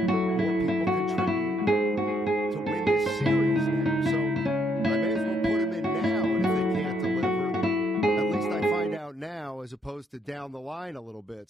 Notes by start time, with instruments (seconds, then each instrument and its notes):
Already playing: tine electric piano A3
0.03 tine electric piano F#3
0.08 tine electric piano E4, nylon-string guitar F#4
0.14 tine electric piano A4
0.39 nylon-string guitar E4
0.68 nylon-string guitar E4
0.87 nylon-string guitar F#4
1.18 nylon-string guitar F#4
1.27 nylon-string guitar E4
1.62 tine electric piano G#3
1.67 tine electric piano D#4, nylon-string guitar G#4
1.73 tine electric piano C5
1.97 nylon-string guitar F#4
2.26 nylon-string guitar G#4
2.66 nylon-string guitar A4
2.87 nylon-string guitar G#4
3.06 nylon-string guitar C5
3.21 tine electric piano C#3
3.26 tine electric piano G#3, nylon-string guitar E4
3.31 tine electric piano E4
3.56 nylon-string guitar D#4
3.86 nylon-string guitar D#4
4.06 nylon-string guitar E4
4.36 nylon-string guitar E4
4.45 nylon-string guitar C#4
4.79 tine electric piano A3
4.84 nylon-string guitar E4, tine electric piano E4
4.90 tine electric piano C#5
5.15 nylon-string guitar D#4
5.44 nylon-string guitar E4
5.84 nylon-string guitar F#4
6.01 tine electric piano A3 E4, nylon-string guitar E4
6.07 tine electric piano C#5
6.24 nylon-string guitar E4
6.38 tine electric piano F#3
6.44 tine electric piano E4, nylon-string guitar F#4
6.49 tine electric piano A4
6.75 nylon-string guitar E4
7.04 nylon-string guitar E4
7.23 nylon-string guitar F#4
7.54 nylon-string guitar F#4
7.63 nylon-string guitar E4
7.97 tine electric piano G#3
8.03 tine electric piano D#4, nylon-string guitar G#4
8.08 tine electric piano C5
8.33 nylon-string guitar F#4
8.62 nylon-string guitar G#4